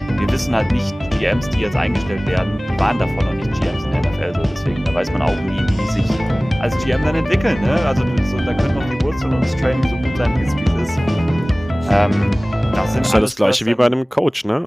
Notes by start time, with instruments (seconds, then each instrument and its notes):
Already playing: clean electric guitar D3 D4 F#4
0.08 fingered electric bass G1, clean electric guitar G2 B3 B4, mid tom
0.18 clean electric guitar C5, floor tom
0.28 clean electric guitar F#4 D5, kick, snare
0.39 fingered electric bass G1, clean electric guitar D5, floor tom
0.50 fingered electric bass F#1, clean electric guitar B3
0.60 clean electric guitar D4 A4, floor tom, mid tom
0.70 fingered electric bass G2, clean electric guitar G2 B4, kick, floor tom
0.79 clean electric guitar D5
0.92 clean electric guitar D4
1.01 fingered electric bass G1, clean electric guitar E5, floor tom
1.12 clean electric guitar D3 F#4 D5, kick, snare, floor tom, mid tom
1.23 clean electric guitar D5
1.32 fingered electric bass G1, clean electric guitar B3 B4, floor tom, mid tom
1.43 clean electric guitar D5
1.53 clean electric guitar B3 B4, kick, floor tom
1.64 clean electric guitar D4 F#4
1.73 fingered electric bass B1, clean electric guitar G2 B3 A4, floor tom, mid tom
1.84 floor tom
1.95 fingered electric bass G1, clean electric guitar F#4 B4, kick, snare
2.06 clean electric guitar G4, floor tom
2.17 fingered electric bass G1, clean electric guitar D4 B4
2.26 fingered electric bass G#1, clean electric guitar F#5, floor tom, mid tom
2.37 fingered electric bass A1, clean electric guitar A2 D5, kick, floor tom
2.59 clean electric guitar C4 C5
2.68 fingered electric bass A1, clean electric guitar G4, floor tom
2.78 clean electric guitar D3 G4, kick, snare, floor tom, mid tom
2.90 clean electric guitar C5
2.99 fingered electric bass A1, clean electric guitar G3 A4, floor tom, mid tom
3.20 clean electric guitar C4 D5, kick, floor tom
3.32 clean electric guitar G4
3.42 fingered electric bass A1, clean electric guitar A2 G3 B4, mid tom
3.51 clean electric guitar C5, floor tom
3.62 clean electric guitar G4 D5, kick, snare
3.73 fingered electric bass A1, clean electric guitar D5, floor tom
3.83 fingered electric bass C2, clean electric guitar C4
3.93 clean electric guitar A4, floor tom, mid tom
4.03 fingered electric bass G1, clean electric guitar G2 B4, kick, floor tom
4.13 clean electric guitar D5
4.26 clean electric guitar D4
4.35 fingered electric bass G1, clean electric guitar E5, floor tom
4.44 clean electric guitar D3 G4 D5, kick, snare, floor tom, mid tom
4.56 clean electric guitar D5
4.66 fingered electric bass G1, clean electric guitar B3 B4, floor tom, mid tom
4.76 clean electric guitar D5
4.86 clean electric guitar D4 B4, kick, floor tom
4.97 clean electric guitar G4
5.07 fingered electric bass B1, clean electric guitar G2 B3 A4, floor tom, mid tom
5.17 floor tom
5.27 fingered electric bass G1, clean electric guitar E4 B4, kick, snare
5.38 clean electric guitar G4, floor tom
5.48 fingered electric bass G1, clean electric guitar D4 B4
5.58 fingered electric bass G1, clean electric guitar F#5, floor tom, mid tom
5.68 fingered electric bass A1, clean electric guitar A2, kick, floor tom, crash
5.79 clean electric guitar C5
5.89 fingered electric bass A1, clean electric guitar E5
5.99 clean electric guitar E5, floor tom, mid tom
6.09 fingered electric bass C2, clean electric guitar E3 C4 C5, snare
6.20 fingered electric bass A1, clean electric guitar A4
6.30 clean electric guitar G3 E5, floor tom, mid tom
6.41 clean electric guitar C5, mid tom
6.51 fingered electric bass A1, clean electric guitar C4 G5, kick
6.72 clean electric guitar E2 G4 C5, floor tom
6.82 fingered electric bass G1, clean electric guitar G4
6.92 clean electric guitar C4 A4, kick
7.03 clean electric guitar B4, floor tom
7.14 fingered electric bass A1, clean electric guitar C5
7.26 clean electric guitar D5
7.33 fingered electric bass G1, clean electric guitar G2, kick, floor tom
7.45 clean electric guitar B4
7.55 fingered electric bass G1, clean electric guitar A4
7.65 clean electric guitar G4, floor tom, mid tom
7.76 fingered electric bass B1, clean electric guitar D3 D4 D5, snare
7.86 fingered electric bass G1, clean electric guitar G4
7.97 clean electric guitar B3 B4, floor tom, mid tom
8.07 mid tom
8.17 fingered electric bass G1, clean electric guitar D4 D5, kick
8.38 clean electric guitar F#4 G5, floor tom
8.49 fingered electric bass F#1
8.59 clean electric guitar A2 D5, kick, snare, mid tom
8.69 clean electric guitar G4, floor tom
8.80 fingered electric bass B1, clean electric guitar B2 F#4
8.91 clean electric guitar B4
9.00 fingered electric bass C2, clean electric guitar C3, kick, floor tom
9.12 clean electric guitar C5
9.21 fingered electric bass C2, clean electric guitar E5
9.31 clean electric guitar E5, floor tom, mid tom
9.42 fingered electric bass E2, clean electric guitar E3 C4 C5, snare
9.53 fingered electric bass C2, clean electric guitar A4
9.63 clean electric guitar B3 E5, floor tom, mid tom
9.73 clean electric guitar C5, mid tom
9.83 fingered electric bass C2, clean electric guitar C4 G5, kick
10.04 clean electric guitar G2 E4 C5, floor tom
10.15 fingered electric bass B1, clean electric guitar G4
10.25 clean electric guitar C3 A4, kick
10.36 clean electric guitar B4, floor tom
10.46 fingered electric bass D2, clean electric guitar D3 C5
10.58 clean electric guitar D5
10.66 clean electric guitar E2 E3 G#3 D4 G#4, fingered electric bass E2, kick, floor tom
10.79 clean electric guitar B4
10.88 fingered electric bass E2, clean electric guitar A4
10.97 clean electric guitar G#4, floor tom, mid tom
11.08 fingered electric bass G#2, clean electric guitar E3 D4 D5, snare
11.19 fingered electric bass E2, clean electric guitar G#4
11.28 clean electric guitar G#3 B4, floor tom, mid tom
11.39 mid tom
11.49 fingered electric bass E2, clean electric guitar D4 D5, kick
11.70 fingered electric bass E2, clean electric guitar B2 G#4 E5, floor tom
11.90 fingered electric bass F#2, clean electric guitar F#2 B4, kick, snare, mid tom
12.01 clean electric guitar G#4, floor tom
12.11 clean electric guitar G#2 F#4, fingered electric bass G#2, snare
12.22 clean electric guitar B4, floor tom
12.32 fingered electric bass A1, clean electric guitar A2, kick, floor tom, splash
12.43 clean electric guitar C5
12.53 fingered electric bass A1, clean electric guitar E5
12.63 clean electric guitar E5, floor tom, mid tom
12.73 fingered electric bass C2, clean electric guitar E3 C4 C5, snare
12.84 fingered electric bass A1, clean electric guitar A4
12.94 clean electric guitar G3 E5, floor tom, mid tom
13.04 clean electric guitar C5, mid tom
13.15 fingered electric bass A1, clean electric guitar C4 G5, kick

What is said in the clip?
wir wissen halt nicht, GMs, die jetzt eingestellt werden, die waren davon noch nicht GMs in der NFL, so deswegen, da weiß man auch nie, wie die sich als GM dann entwickeln, ne? Also so, da können doch die Wurzeln und das Training so gut sein, wie es, wie es ist. Ähm, das sind ist ja das gleiche wie bei einem Coach, ne?